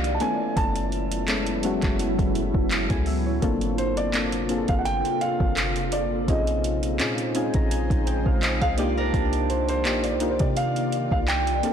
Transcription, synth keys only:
0.00 0.23 F3 medium
0.00 0.23 A#3 medium
0.00 0.22 D4 medium
0.00 0.23 D#4 medium
0.00 0.23 F#4 medium
0.00 0.23 G4 medium
0.20 1.07 A3 medium
0.20 1.08 B3 medium
0.20 1.08 C#4 medium
0.20 1.08 E4 medium
0.20 1.09 A4 medium
1.28 1.57 G#3 medium
1.28 1.57 B3 medium
1.28 1.57 C#4 medium
1.28 1.57 E4 medium
1.28 1.58 A4 medium
1.63 2.77 G#3 medium
1.63 2.77 B3 medium
1.63 2.77 C#4 medium
1.63 2.77 E4 medium
1.63 2.78 F#4 loud
2.91 3.06 G#5 medium
3.07 3.25 E5 medium
3.27 3.60 C#5 medium
3.42 4.00 A#3 medium
3.42 4.00 C4 medium
3.42 4.00 D4 medium
3.42 4.01 F4 medium
3.42 4.01 A4 loud
4.13 4.42 A#3 medium
4.13 4.43 C4 medium
4.13 4.43 D4 medium
4.13 4.43 F4 medium
4.13 4.43 A4 medium
4.49 5.62 A#3 medium
4.49 5.63 C4 medium
4.49 5.63 D4 medium
4.49 5.63 F4 medium
4.49 4.57 G#4 medium
4.58 5.67 A4 medium
6.28 6.85 C4 medium
6.28 6.86 C#4 medium
6.28 6.86 D#4 medium
6.28 6.86 F4 medium
6.28 6.86 G#4 medium
6.99 7.28 C4 medium
6.99 7.28 C#4 medium
6.99 7.29 D#4 medium
6.99 7.29 F4 medium
6.99 7.29 G#4 medium
7.35 8.48 C4 medium
7.35 8.48 C#4 medium
7.35 8.49 D#4 medium
7.35 8.49 F4 medium
7.35 8.49 G#4 loud
7.35 7.53 G#5 medium
7.55 7.70 A#5 medium
7.72 8.04 G#5 medium
8.07 8.25 G5 medium
8.27 8.42 F5 medium
8.43 8.76 D#5 medium
8.78 9.65 A#3 loud
8.78 9.65 D4 medium
8.78 9.65 D#4 medium
8.78 9.65 F4 medium
8.78 9.66 G4 loud
8.78 9.12 D5 medium
9.85 10.14 A#3 medium
9.85 10.14 D4 medium
9.85 10.14 D#4 medium
9.85 10.15 F4 medium
9.85 10.15 G4 medium
10.20 11.34 A#3 medium
10.20 11.34 D4 medium
10.20 11.34 D#4 medium
10.20 11.35 F4 medium
10.20 11.35 G4 medium
11.63 11.73 A#3 medium
11.63 11.73 C4 medium
11.63 11.73 D4 medium
11.63 11.73 F4 medium
11.63 11.73 A4 medium

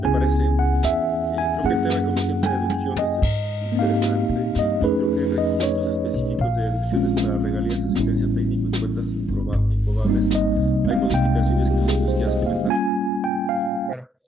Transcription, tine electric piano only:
0.00 0.10 G5 medium
0.04 1.63 B3 soft
0.04 1.62 C#4 soft
0.04 1.63 E4 soft
0.04 1.64 G#4 soft
0.04 0.60 G#5 medium
0.59 0.82 F#5 medium
0.85 1.40 E5 medium
1.38 1.64 G#5 medium
1.64 3.22 A#3 soft
1.64 3.22 C#4 soft
1.64 3.23 E4 soft
1.64 3.23 G#4 soft
1.64 2.36 F#5 medium
2.43 2.45 G5 medium
2.43 3.00 G#5 medium
2.99 3.79 D#5 medium
3.72 4.79 A#3 medium
3.72 4.80 C4 soft
3.79 4.81 D#4 soft
3.79 4.84 G4 medium
3.79 4.60 F5 medium
4.59 4.83 D#5 medium
4.79 6.38 A3 soft
4.79 6.39 C#4 soft
4.79 6.40 D#4 soft
4.84 6.40 G#4 medium
4.84 5.33 B4 medium
5.38 5.62 D#5 medium
5.63 6.42 C#5 medium
6.41 7.93 F5 medium
6.92 7.95 G#3 soft
6.92 7.95 C4 soft
6.92 7.96 C#4 soft
6.92 7.96 F4 medium
7.89 9.49 G3 soft
7.89 9.51 B3 soft
7.97 9.53 C#4 soft
7.97 9.55 E4 medium
10.05 12.63 G3 medium
10.05 12.65 A#3 soft
10.05 10.86 C4 medium
10.10 12.68 D#4 medium
10.35 10.83 D#5 medium
10.85 12.66 G#3 soft
10.85 12.68 C4 soft
10.91 11.13 F5 medium
11.14 12.64 G5 medium
11.50 11.73 F4 soft
11.71 11.97 G4 soft
11.88 12.25 G#4 soft
12.08 12.42 C5 soft
12.27 12.51 D#5 soft
12.46 12.74 F5 soft
12.64 13.93 G3 soft
12.64 13.93 A#3 soft
12.64 13.93 C#4 soft
12.69 13.93 F4 soft
12.69 13.23 G#5 medium
13.24 13.47 G5 medium
13.49 13.93 F5 medium

